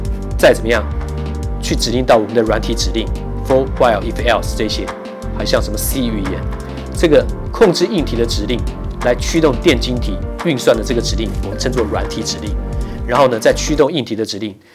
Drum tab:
HH |x-xxx---x---x--x|x--xx---x---x--x|x-xxx---x---x--x|x--xx---x---x--x|
CP |--------x--x----|--------x-------|--------x--x----|--------x-------|
SD |----o--------oo-|----------o---o-|----o--------oo-|----------o---o-|
BD |o--o------o-----|o--o--o---------|o--o------o---o-|o--o--o---------|

HH |x-xxx---x---x--x|x--xx---x---x--x|x-xxx---x---x--x|x--xx---x---x--x|
CP |--------x--x----|--------x-------|--------x--x----|--------x-------|
SD |----o--------oo-|----------o---o-|----o--------oo-|----------o---o-|
BD |o--o------o-----|o--o--o---------|o--o--o---o---o-|o--o--o---------|

HH |x-xxx---x---x--x|x--xx---x---x---|
CP |--------x--x----|--------x-------|
SD |----o--------oo-|----------o---o-|
BD |o--o------o-----|o--o--o---------|